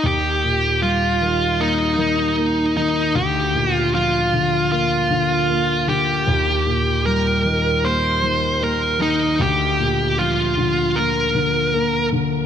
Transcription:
0.03 3.12 D#2 soft
0.03 0.82 G4 soft
0.44 1.95 A#2 soft
0.82 2.34 G3 soft
0.82 1.63 F4 medium
1.21 1.96 D#3 soft
1.59 2.36 A#3 soft
1.59 2.76 D#4 medium
1.98 2.75 D#3 soft
2.38 3.13 A#3 soft
2.77 3.15 D#3 soft
2.77 3.17 D#4 soft
3.15 6.23 D2 soft
3.15 3.74 G4 medium
3.55 5.07 A#2 soft
3.74 3.94 F4 medium
3.94 5.46 F3 soft
3.94 4.70 F4 medium
4.33 5.09 D3 soft
4.72 5.48 A#3 soft
4.72 5.89 F4 medium
5.10 5.86 D3 soft
5.49 6.25 A#3 soft
5.88 6.26 D3 soft
5.88 7.06 G4 medium
6.27 9.35 D#2 medium
6.66 8.18 A#2 soft
7.06 8.58 G3 soft
7.06 7.86 A#4 medium
7.45 8.21 D#3 soft
7.84 8.60 A#3 soft
7.84 8.64 C5 medium
8.22 8.98 D#3 soft
8.61 9.37 A#3 soft
8.61 8.99 A#4 medium
8.99 9.38 D#3 soft
8.99 9.41 D#4 medium
9.39 12.46 D2 soft
9.39 10.20 G4 medium
9.79 11.30 A#2 soft
10.18 11.70 F3 soft
10.18 10.98 F4 medium
10.57 11.33 D3 soft
10.96 11.72 A#3 soft
10.96 12.08 A#4 medium
11.35 12.11 D3 soft
11.74 12.46 A#3 soft
12.12 12.46 D3 soft

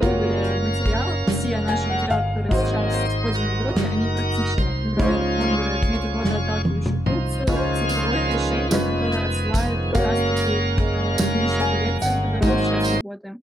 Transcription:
0.01 1.23 F#1 medium
0.01 0.57 F#3 soft
0.01 0.58 G#3 soft
0.01 2.46 A#3 medium
0.01 0.58 A#3 soft
0.01 2.06 C#4 soft
0.01 2.47 F4 soft
0.01 2.48 F#4 soft
0.01 2.05 A#4 medium
0.01 2.06 F5 soft
0.01 kick medium
0.01 closed hi-hat medium
0.06 2.49 C#5 medium
0.44 closed hi-hat soft
0.86 kick medium
0.86 closed hi-hat soft
1.27 2.06 F1 medium
1.27 snare medium
1.27 closed hi-hat medium
1.68 2.05 F#3 soft
1.68 2.06 G#3 soft
1.68 2.06 A#3 soft
1.68 1.88 G#5 medium
1.68 closed hi-hat soft
1.90 2.09 F#5 medium
2.10 2.48 G1 medium
2.10 2.49 F5 medium
2.10 closed hi-hat soft
2.49 3.71 G#1 medium
2.49 3.72 G#2 soft
2.49 3.06 F#3 soft
2.49 4.94 G#3 medium
2.49 3.06 A#3 soft
2.49 3.07 C4 soft
2.49 4.95 D#4 soft
2.49 3.33 D#4 soft
2.49 4.96 F#4 soft
2.49 kick medium
2.49 closed hi-hat medium
2.54 2.95 G#4 medium
2.54 4.97 C5 medium
2.93 3.36 C5 medium
2.93 closed hi-hat soft
3.34 4.54 D#4 medium
3.34 4.54 F#4 medium
3.34 4.62 A#4 medium
3.34 closed hi-hat soft
3.75 4.54 F#1 medium
3.75 snare medium
3.75 closed hi-hat medium
4.17 closed hi-hat soft
4.58 4.96 C2 medium
4.58 5.00 C5 medium
4.58 kick medium
4.58 closed hi-hat soft
4.97 6.20 C#2 medium
4.97 6.20 C#3 soft
4.97 5.55 F3 soft
4.97 7.42 G#3 medium
4.97 7.43 C#4 soft
4.97 5.07 D#4 soft
4.97 5.55 C5 soft
4.97 6.61 C#5 medium
4.97 kick medium
4.97 closed hi-hat medium
5.02 5.56 D#4 soft
5.02 6.62 F4 medium
5.02 6.62 G#4 medium
5.02 7.45 C5 medium
5.08 7.47 F4 soft
5.41 closed hi-hat soft
5.83 kick medium
5.83 closed hi-hat soft
6.24 7.02 F1 medium
6.24 snare soft
6.65 high tom medium
6.86 mid tom medium
7.06 7.44 C2 medium
7.06 7.43 F3 soft
7.06 7.43 D#4 soft
7.06 7.44 C5 soft
7.06 mid tom medium
7.47 8.68 C#2 medium
7.47 8.68 C#3 soft
7.47 8.67 D#3 soft
7.47 8.68 F3 soft
7.47 8.69 G#3 medium
7.47 8.68 G#3 soft
7.47 8.70 C#4 soft
7.47 8.68 C#4 soft
7.47 8.68 F4 soft
7.47 8.71 F4 soft
7.47 7.91 G#4 medium
7.47 7.55 B4 soft
7.47 kick medium
7.47 crash medium
7.47 tambourine soft
7.57 8.76 C5 medium
7.88 8.31 C5 medium
7.88 closed hi-hat soft
7.88 tambourine soft
8.29 9.50 G#4 medium
8.29 9.57 B4 medium
8.29 closed hi-hat soft
8.70 9.50 F1 medium
8.70 9.90 D#3 soft
8.70 9.91 F3 soft
8.70 9.95 G#3 medium
8.70 9.91 B3 soft
8.70 9.95 C#4 soft
8.70 9.96 F4 soft
8.70 9.96 B4 medium
8.70 snare medium
8.70 closed hi-hat medium
8.70 tambourine medium
9.12 closed hi-hat soft
9.53 9.92 F1 medium
9.53 9.96 G#4 medium
9.53 kick medium
9.53 closed hi-hat soft
9.53 tambourine soft
9.93 11.15 F#1 medium
9.93 12.38 F#3 soft
9.93 12.01 G#3 soft
9.93 12.38 A#3 medium
9.93 12.02 A#3 soft
9.93 11.98 C#4 soft
9.93 11.97 A#4 medium
9.93 12.39 F5 soft
9.93 11.97 F5 medium
9.93 kick medium
9.93 closed hi-hat medium
9.93 tambourine soft
9.97 12.40 F#4 soft
9.97 12.41 C#5 medium
10.36 closed hi-hat soft
10.36 tambourine soft
10.78 kick medium
10.78 closed hi-hat soft
11.18 11.98 F1 medium
11.18 snare medium
11.18 closed hi-hat medium
11.18 tambourine medium
11.60 11.99 G#5 medium
11.60 closed hi-hat soft
12.01 12.40 G1 medium
12.01 12.39 C#3 soft
12.01 12.39 G#3 soft
12.01 12.40 A#3 soft
12.01 12.40 F#5 medium
12.01 closed hi-hat soft
12.01 tambourine medium
12.41 13.01 G#1 medium
12.41 13.01 G#2 medium
12.41 12.98 F#3 soft
12.41 13.01 G#3 medium
12.41 12.98 A#3 soft
12.41 12.98 C4 medium
12.41 13.01 D#4 soft
12.41 13.01 D#4 medium
12.41 13.01 F#4 soft
12.41 12.85 G#4 medium
12.41 kick medium
12.41 closed hi-hat medium
12.41 tambourine soft
12.47 13.01 C5 medium
12.83 13.01 C5 medium
12.83 closed hi-hat soft
12.83 tambourine soft

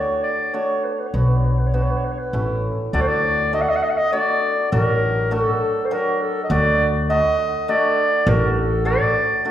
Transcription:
0.00 0.23 A3 medium
0.00 0.23 D4 medium
0.00 0.23 F#4 medium
0.00 0.23 C#5 medium
0.23 0.55 D5 loud
0.54 0.84 A3 medium
0.54 0.84 D4 medium
0.54 0.84 F#4 medium
0.54 0.86 C#5 loud
0.84 0.94 B4 medium
0.92 1.01 C#5 medium
0.99 1.08 B4 medium
1.07 1.15 C#5 medium
1.14 1.86 B1 medium
1.14 1.44 B3 medium
1.14 1.44 D4 medium
1.14 1.44 F#4 medium
1.14 1.23 B4 medium
1.21 1.30 C#5 medium
1.28 1.38 B4 medium
1.36 1.46 C#5 medium
1.45 1.53 B4 medium
1.51 1.60 C#5 medium
1.59 1.69 B4 medium
1.67 1.76 C#5 medium
1.73 2.04 B3 medium
1.73 2.04 D4 medium
1.73 2.04 F#4 medium
1.73 1.84 B4 medium
1.83 1.92 C#5 medium
1.90 1.99 B4 medium
1.98 2.06 C#5 medium
2.05 2.14 B4 medium
2.12 2.20 C#5 medium
2.19 2.64 B4 medium
2.33 2.69 A1 medium
2.33 2.64 A3 medium
2.33 2.64 C#4 medium
2.33 2.64 E4 medium
2.93 3.65 D2 medium
2.93 3.24 A3 medium
2.93 3.24 D4 medium
2.93 3.24 F#4 medium
2.93 3.03 D5 loud
3.01 3.09 C5 medium
3.08 3.54 D5 loud
3.53 3.83 A3 medium
3.53 3.83 D4 medium
3.53 3.83 F#4 medium
3.53 3.63 D#5 loud
3.62 3.71 F#5 medium
3.69 3.77 D#5 loud
3.76 3.84 F#5 loud
3.83 3.92 D#5 medium
3.90 3.99 F#5 medium
3.97 4.12 D#5 loud
4.12 4.43 A3 medium
4.12 4.43 D4 medium
4.12 4.43 F#4 medium
4.12 4.68 D5 loud
4.72 5.44 A1 loud
4.72 5.90 F#3 medium
4.72 5.02 D4 medium
4.72 5.02 F#4 medium
4.72 5.34 A#4 loud
5.31 5.61 A3 medium
5.31 5.61 D4 medium
5.31 5.62 F#4 medium
5.31 5.87 A4 loud
5.85 5.94 C5 medium
5.91 7.14 F#3 medium
5.91 6.21 D4 medium
5.91 6.21 F#4 medium
5.91 6.22 A#4 medium
6.22 6.43 A4 loud
6.44 6.52 D#5 medium
6.50 7.21 D2 loud
6.50 6.80 A3 medium
6.50 6.80 D4 medium
6.50 6.80 F#4 loud
6.50 6.85 D5 loud
7.10 9.50 D3 medium
7.10 7.39 A3 medium
7.10 7.39 F#4 medium
7.10 7.71 D#5 loud
7.68 7.98 A3 medium
7.68 7.98 D4 medium
7.68 7.98 F#4 medium
7.68 8.30 D5 loud
8.27 8.97 A1 loud
8.27 8.56 A3 medium
8.27 8.56 D4 medium
8.27 8.56 F#4 medium
8.27 8.52 A#4 loud
8.52 8.60 A#4 soft
8.59 8.88 A4 medium
8.85 9.15 A3 medium
8.85 9.15 D4 medium
8.85 9.15 F#4 medium
8.85 9.50 D5 loud
9.45 9.50 A3 medium
9.45 9.50 D4 medium
9.45 9.50 F#4 medium

